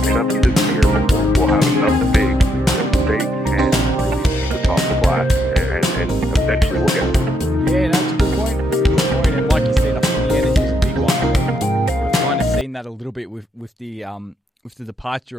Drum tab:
CC |----------------|----------------|x---------------|----------------|
HH |x-x-x-x-x-x-x-o-|x-x-x-x-x-x-x-o-|--x-x-x-x-x-x-o-|x-x-x-x-x-x-x-o-|
TB |----x-------x---|----x-------x---|----------------|----------------|
SD |----o-------o---|----o-------o---|----o-------o---|----o-------o---|
BD |---o--o-o-o-----|o-o---o---------|o--o--o-o-o-----|o-o---o-------o-|

CC |----------------|----------------|
HH |x-x-x-x-x-x-x-o-|x-x-x-x-x-x-x-o-|
TB |----------------|----------------|
SD |----o-------o---|----o-------o---|
BD |---o--o-o-o-----|o-o---o---------|